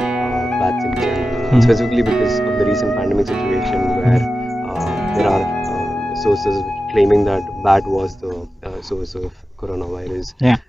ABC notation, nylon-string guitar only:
X:1
M:4/4
L:1/8
Q:1/4=45
K:E
V:1 name="Nylon-string guitar"
[B,,B,G]2 [B,,B,G]2 [B,,A,F]2 [B,,A,F]2 | [E,,B,,G,B,EG]8 |]